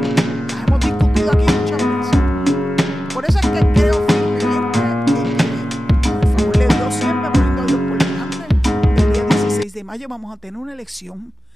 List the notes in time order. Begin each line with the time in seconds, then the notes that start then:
Already playing: A#2 C#3
0.03 snare
0.17 snare, closed hi-hat
0.49 closed hi-hat
0.68 kick
0.81 G#2, closed hi-hat
1.01 kick
1.15 G#3, closed hi-hat
1.33 kick
1.47 G#2, snare, closed hi-hat
1.79 B3, closed hi-hat
2.12 F#2, kick, closed hi-hat
2.46 C#3, closed hi-hat
2.78 snare, closed hi-hat
3.10 closed hi-hat
3.29 kick
3.42 G#2, closed hi-hat
3.62 kick
3.76 G#3, kick, closed hi-hat
3.93 closed hi-hat
4.08 G#2, snare, closed hi-hat
4.40 B3, closed hi-hat
4.74 A#2, closed hi-hat
5.07 C#3, closed hi-hat
5.25 snare
5.39 snare, closed hi-hat
5.71 closed hi-hat
5.90 kick
6.03 G#2, closed hi-hat
6.23 kick
6.37 G#3, closed hi-hat
6.54 kick, closed hi-hat
6.69 G#2, snare, closed hi-hat
7.01 B3, closed hi-hat
7.34 F#2, kick, closed hi-hat
7.68 C#3, closed hi-hat
8.00 snare, closed hi-hat
8.32 closed hi-hat
8.50 kick
8.64 G#2, closed hi-hat
8.83 kick
8.98 G#3, kick, closed hi-hat
9.15 closed hi-hat
9.30 G#2, snare, closed hi-hat